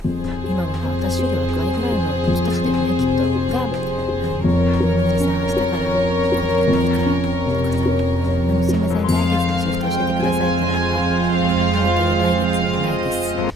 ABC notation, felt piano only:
X:1
M:6/8
L:1/8
Q:3/8=54
K:Fm
V:1 name="Felt piano"
F,, A C A c A | F,, C C, A c A | F,, B D B d B | F,, D C, B d B |
F,,3 [CAc]3- | [CAc]6 |]